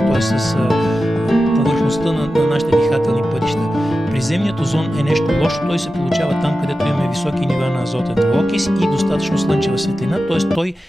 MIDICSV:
0, 0, Header, 1, 2, 480
1, 0, Start_track
1, 0, Key_signature, -1, "minor"
1, 0, Tempo, 593472
1, 89, Time_signature, 4, 2, 24, 8
1, 571, Tempo, 641026
1, 1531, Tempo, 687285
1, 4411, Tempo, 672646
1, 6811, Tempo, 650759
1, 7607, End_track
2, 0, Start_track
2, 0, Title_t, "Nylon-string guitar"
2, 0, Program_c, 0, 24
2, 0, Note_on_c, 0, 52, 61
2, 0, Note_on_c, 0, 62, 64
2, 0, Note_on_c, 0, 64, 79
2, 0, Note_on_c, 0, 72, 87
2, 1, Note_on_c, 0, 55, 61
2, 90, Note_off_c, 0, 64, 0
2, 96, Note_off_c, 0, 72, 0
2, 99, Note_off_c, 0, 52, 0
2, 102, Note_off_c, 0, 62, 0
2, 104, Note_off_c, 0, 55, 0
2, 109, Note_on_c, 0, 45, 71
2, 116, Note_on_c, 0, 73, 104
2, 119, Note_on_c, 0, 64, 74
2, 243, Note_on_c, 0, 57, 59
2, 356, Note_on_c, 0, 52, 58
2, 452, Note_off_c, 0, 57, 0
2, 461, Note_on_c, 0, 57, 56
2, 553, Note_off_c, 0, 64, 0
2, 557, Note_off_c, 0, 52, 0
2, 566, Note_off_c, 0, 73, 0
2, 566, Note_on_c, 0, 52, 68
2, 568, Note_on_c, 0, 69, 114
2, 578, Note_on_c, 0, 61, 88
2, 665, Note_off_c, 0, 57, 0
2, 674, Note_on_c, 0, 57, 65
2, 792, Note_off_c, 0, 52, 0
2, 801, Note_on_c, 0, 52, 62
2, 902, Note_off_c, 0, 57, 0
2, 911, Note_on_c, 0, 57, 56
2, 997, Note_off_c, 0, 52, 0
2, 1000, Note_off_c, 0, 61, 0
2, 1003, Note_off_c, 0, 45, 0
2, 1003, Note_on_c, 0, 67, 99
2, 1006, Note_on_c, 0, 52, 59
2, 1018, Note_on_c, 0, 58, 66
2, 1021, Note_off_c, 0, 69, 0
2, 1128, Note_off_c, 0, 57, 0
2, 1137, Note_on_c, 0, 57, 63
2, 1254, Note_off_c, 0, 58, 0
2, 1254, Note_off_c, 0, 67, 0
2, 1268, Note_off_c, 0, 52, 0
2, 1276, Note_on_c, 0, 52, 54
2, 1280, Note_on_c, 0, 61, 72
2, 1282, Note_on_c, 0, 69, 91
2, 1385, Note_off_c, 0, 57, 0
2, 1394, Note_on_c, 0, 57, 56
2, 1533, Note_off_c, 0, 52, 0
2, 1541, Note_on_c, 0, 52, 58
2, 1652, Note_off_c, 0, 57, 0
2, 1660, Note_on_c, 0, 57, 51
2, 1740, Note_off_c, 0, 61, 0
2, 1749, Note_off_c, 0, 69, 0
2, 1779, Note_off_c, 0, 52, 0
2, 1784, Note_on_c, 0, 70, 86
2, 1788, Note_on_c, 0, 52, 53
2, 1794, Note_on_c, 0, 62, 60
2, 1913, Note_off_c, 0, 57, 0
2, 1921, Note_on_c, 0, 57, 56
2, 2009, Note_off_c, 0, 62, 0
2, 2011, Note_off_c, 0, 70, 0
2, 2022, Note_off_c, 0, 52, 0
2, 2028, Note_off_c, 0, 57, 0
2, 2042, Note_on_c, 0, 45, 71
2, 2044, Note_on_c, 0, 70, 102
2, 2046, Note_on_c, 0, 62, 83
2, 2155, Note_off_c, 0, 62, 0
2, 2164, Note_on_c, 0, 62, 51
2, 2289, Note_on_c, 0, 57, 60
2, 2401, Note_on_c, 0, 52, 52
2, 2493, Note_off_c, 0, 70, 0
2, 2524, Note_off_c, 0, 62, 0
2, 2529, Note_on_c, 0, 69, 81
2, 2533, Note_on_c, 0, 62, 65
2, 2625, Note_off_c, 0, 57, 0
2, 2633, Note_on_c, 0, 57, 54
2, 2749, Note_off_c, 0, 62, 0
2, 2757, Note_on_c, 0, 62, 56
2, 2865, Note_off_c, 0, 52, 0
2, 2874, Note_on_c, 0, 52, 57
2, 2962, Note_off_c, 0, 45, 0
2, 2983, Note_off_c, 0, 57, 0
2, 2984, Note_off_c, 0, 52, 0
2, 2985, Note_off_c, 0, 62, 0
2, 2985, Note_on_c, 0, 45, 65
2, 3106, Note_on_c, 0, 61, 53
2, 3222, Note_on_c, 0, 57, 56
2, 3342, Note_on_c, 0, 52, 57
2, 3440, Note_off_c, 0, 61, 0
2, 3449, Note_on_c, 0, 61, 58
2, 3571, Note_off_c, 0, 57, 0
2, 3579, Note_on_c, 0, 57, 53
2, 3674, Note_off_c, 0, 69, 0
2, 3701, Note_off_c, 0, 61, 0
2, 3704, Note_on_c, 0, 70, 89
2, 3709, Note_on_c, 0, 61, 48
2, 3818, Note_off_c, 0, 70, 0
2, 3823, Note_off_c, 0, 52, 0
2, 3832, Note_on_c, 0, 52, 61
2, 3835, Note_on_c, 0, 72, 87
2, 3910, Note_off_c, 0, 45, 0
2, 3940, Note_off_c, 0, 57, 0
2, 3941, Note_off_c, 0, 72, 0
2, 3942, Note_on_c, 0, 50, 58
2, 3944, Note_off_c, 0, 52, 0
2, 3944, Note_off_c, 0, 61, 0
2, 3944, Note_on_c, 0, 74, 87
2, 4056, Note_off_c, 0, 50, 0
2, 4064, Note_on_c, 0, 62, 44
2, 4067, Note_on_c, 0, 53, 44
2, 4187, Note_off_c, 0, 53, 0
2, 4195, Note_on_c, 0, 53, 43
2, 4280, Note_off_c, 0, 62, 0
2, 4284, Note_off_c, 0, 53, 0
2, 4288, Note_on_c, 0, 62, 53
2, 4292, Note_on_c, 0, 53, 46
2, 4396, Note_off_c, 0, 74, 0
2, 4413, Note_on_c, 0, 76, 89
2, 4535, Note_off_c, 0, 53, 0
2, 4541, Note_off_c, 0, 62, 0
2, 4544, Note_on_c, 0, 53, 50
2, 4550, Note_on_c, 0, 62, 54
2, 4641, Note_off_c, 0, 62, 0
2, 4650, Note_on_c, 0, 62, 53
2, 4772, Note_off_c, 0, 53, 0
2, 4780, Note_on_c, 0, 53, 40
2, 4781, Note_off_c, 0, 62, 0
2, 4789, Note_on_c, 0, 62, 47
2, 4866, Note_off_c, 0, 76, 0
2, 4897, Note_on_c, 0, 45, 50
2, 4903, Note_on_c, 0, 74, 85
2, 5008, Note_off_c, 0, 45, 0
2, 5015, Note_off_c, 0, 62, 0
2, 5018, Note_off_c, 0, 53, 0
2, 5025, Note_on_c, 0, 62, 54
2, 5026, Note_on_c, 0, 53, 45
2, 5135, Note_off_c, 0, 53, 0
2, 5143, Note_on_c, 0, 53, 44
2, 5266, Note_off_c, 0, 62, 0
2, 5267, Note_off_c, 0, 53, 0
2, 5275, Note_on_c, 0, 53, 40
2, 5275, Note_on_c, 0, 62, 44
2, 5364, Note_off_c, 0, 74, 0
2, 5399, Note_on_c, 0, 72, 86
2, 5504, Note_off_c, 0, 53, 0
2, 5506, Note_off_c, 0, 62, 0
2, 5512, Note_on_c, 0, 53, 42
2, 5516, Note_on_c, 0, 62, 45
2, 5611, Note_off_c, 0, 62, 0
2, 5619, Note_on_c, 0, 62, 45
2, 5738, Note_off_c, 0, 53, 0
2, 5743, Note_off_c, 0, 62, 0
2, 5746, Note_on_c, 0, 53, 46
2, 5752, Note_on_c, 0, 62, 48
2, 5845, Note_off_c, 0, 72, 0
2, 5847, Note_off_c, 0, 53, 0
2, 5850, Note_off_c, 0, 62, 0
2, 5876, Note_on_c, 0, 45, 57
2, 5880, Note_on_c, 0, 70, 92
2, 5979, Note_off_c, 0, 45, 0
2, 5996, Note_on_c, 0, 61, 46
2, 5998, Note_on_c, 0, 55, 44
2, 6105, Note_off_c, 0, 55, 0
2, 6114, Note_on_c, 0, 55, 48
2, 6220, Note_off_c, 0, 55, 0
2, 6221, Note_off_c, 0, 61, 0
2, 6229, Note_on_c, 0, 61, 53
2, 6230, Note_on_c, 0, 55, 48
2, 6325, Note_off_c, 0, 70, 0
2, 6343, Note_on_c, 0, 69, 97
2, 6448, Note_off_c, 0, 55, 0
2, 6451, Note_off_c, 0, 61, 0
2, 6458, Note_on_c, 0, 55, 45
2, 6459, Note_on_c, 0, 61, 51
2, 6577, Note_on_c, 0, 52, 46
2, 6687, Note_off_c, 0, 61, 0
2, 6688, Note_off_c, 0, 55, 0
2, 6695, Note_on_c, 0, 61, 44
2, 6697, Note_on_c, 0, 55, 45
2, 6799, Note_off_c, 0, 69, 0
2, 6819, Note_on_c, 0, 40, 45
2, 6822, Note_on_c, 0, 67, 75
2, 6929, Note_off_c, 0, 55, 0
2, 6933, Note_off_c, 0, 61, 0
2, 6935, Note_off_c, 0, 40, 0
2, 6938, Note_on_c, 0, 55, 49
2, 6942, Note_on_c, 0, 61, 46
2, 7070, Note_off_c, 0, 55, 0
2, 7079, Note_on_c, 0, 55, 47
2, 7199, Note_off_c, 0, 55, 0
2, 7205, Note_off_c, 0, 61, 0
2, 7208, Note_on_c, 0, 55, 45
2, 7214, Note_on_c, 0, 61, 47
2, 7282, Note_off_c, 0, 67, 0
2, 7300, Note_off_c, 0, 52, 0
2, 7317, Note_on_c, 0, 70, 74
2, 7440, Note_off_c, 0, 61, 0
2, 7441, Note_off_c, 0, 55, 0
2, 7449, Note_on_c, 0, 61, 46
2, 7450, Note_on_c, 0, 55, 47
2, 7534, Note_off_c, 0, 70, 0
2, 7572, Note_on_c, 0, 52, 47
2, 7572, Note_on_c, 0, 74, 82
2, 7607, Note_off_c, 0, 52, 0
2, 7607, Note_off_c, 0, 55, 0
2, 7607, Note_off_c, 0, 61, 0
2, 7607, Note_off_c, 0, 74, 0
2, 7607, End_track
0, 0, End_of_file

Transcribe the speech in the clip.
т.е. с а, повърхността на, на нашите дихателни пътища. Приземният озон е нещо лошо, той се получава там, където имаме високи нива на азотен двуокис и достатъчно слънчева светлина, т.е. той